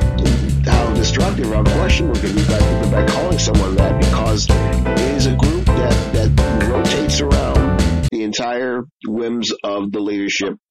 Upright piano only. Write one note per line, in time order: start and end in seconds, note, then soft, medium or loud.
0.00 0.32 C4 medium
0.00 0.33 D4 medium
0.00 0.33 F#4 medium
0.00 0.33 B4 medium
0.72 1.27 C4 medium
0.72 1.27 D4 medium
0.72 1.27 F#4 medium
0.72 0.78 G#4 medium
0.78 1.30 A4 medium
1.65 2.20 C4 medium
1.65 2.20 D4 medium
1.65 2.21 F#4 medium
1.65 2.21 C5 medium
2.61 2.81 C4 medium
2.61 2.82 E4 medium
2.61 2.81 G4 medium
2.61 2.81 A4 medium
2.61 2.81 C5 medium
2.96 3.44 C4 medium
2.96 3.44 E4 medium
2.96 3.44 G4 medium
2.96 3.44 A4 medium
2.96 3.44 C5 medium
3.79 4.20 C4 medium
3.79 4.20 E4 medium
3.79 4.20 G4 medium
3.79 4.20 A4 medium
3.79 4.20 C5 medium
4.50 4.70 C4 medium
4.50 4.70 E4 medium
4.50 4.70 G4 medium
4.50 4.70 A4 medium
4.50 4.70 C5 medium
4.85 5.33 C4 medium
4.85 5.33 E4 medium
4.85 5.33 G4 medium
4.85 5.33 A4 medium
4.85 5.33 B4 medium
5.67 6.08 C4 medium
5.67 6.08 E4 medium
5.67 6.09 G4 medium
5.67 6.09 A4 medium
5.67 6.09 C5 medium
6.38 6.58 C4 medium
6.38 6.59 D4 medium
6.38 6.59 F#4 medium
6.38 6.59 A4 medium
6.38 6.59 C5 medium
6.74 7.22 C4 medium
6.74 7.22 D4 medium
6.74 7.22 F#4 medium
6.74 7.22 A4 medium
6.74 7.22 D5 medium
7.55 7.97 C4 medium
7.55 7.97 D4 medium
7.55 7.97 F#4 medium
7.55 7.97 A4 medium
7.55 7.97 D5 loud